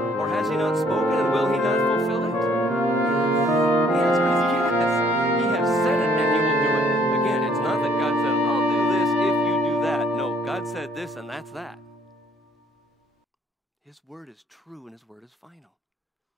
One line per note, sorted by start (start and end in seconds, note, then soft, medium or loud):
0.00 0.14 A#2 medium
0.00 0.12 C4 medium
0.00 0.52 C5 medium
0.14 0.51 G#2 medium
0.14 0.84 C4 medium
0.50 0.85 D#3 medium
0.50 0.85 A#4 medium
0.85 1.21 A2 medium
0.85 1.54 C4 medium
0.85 2.01 F4 medium
0.85 1.57 A4 medium
1.22 1.60 C#3 medium
1.57 1.97 C3 medium
1.57 2.31 A3 medium
1.57 2.05 C5 loud
1.95 2.32 F3 medium
2.31 2.70 A#2 medium
2.31 3.90 A#3 medium
2.31 3.84 F4 medium
2.31 2.68 C#5 medium
2.70 3.08 C3 medium
2.70 3.47 F5 medium
3.08 3.47 C#3 medium
3.47 3.87 D#3 medium
3.47 3.87 D#5 medium
3.87 4.40 F3 medium
3.87 4.70 C4 medium
3.87 4.71 G#4 medium
3.87 4.69 F5 medium
4.70 5.11 A#2 medium
4.70 5.59 A#3 medium
4.70 5.57 A#4 medium
4.70 5.56 F5 medium
5.14 5.57 C3 medium
5.57 6.02 F3 medium
5.57 6.48 A3 medium
5.57 7.44 C5 medium
5.57 7.44 A5 medium
6.03 6.48 D#3 medium
6.49 6.97 C#3 medium
6.49 7.46 A3 medium
6.98 7.47 C3 medium
7.48 10.80 A#2 medium
7.48 10.81 D4 medium
7.48 10.81 D5 medium
7.48 10.80 A#5 medium